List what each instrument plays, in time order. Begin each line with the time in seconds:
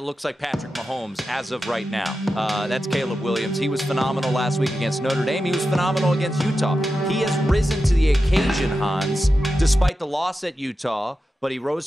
0.54 ambient pad D3 G3 G4, kick
0.75 closed hi-hat
1.19 kick, closed hi-hat
1.62 closed hi-hat
2.06 closed hi-hat
2.28 kick
2.49 closed hi-hat
2.93 kick, closed hi-hat
3.36 closed hi-hat
3.79 closed hi-hat
4.01 ambient pad A3, kick
4.23 closed hi-hat
4.66 kick, closed hi-hat
5.10 closed hi-hat
5.53 closed hi-hat
5.75 kick
5.97 closed hi-hat
6.40 kick, closed hi-hat
6.62 swell
6.84 closed hi-hat
7.27 closed hi-hat
7.49 sub bass G1, ambient pad D3 G3 G4, kick
7.71 closed hi-hat
7.84 sub bass G1, kick
8.15 closed hi-hat
8.28 sub bass G1
8.36 snare
8.50 cross-stick
8.58 closed hi-hat
9.01 closed hi-hat
9.23 sub bass G1
9.45 closed hi-hat
9.58 sub bass G1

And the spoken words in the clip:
looks like Patrick Mahomes as of right now? Uh, that's Caleb Williams. He was phenomenal last week against Notre Dame. He was phenomenal against Utah. He has risen to the occasion, Hans, despite the loss at Utah, but he rose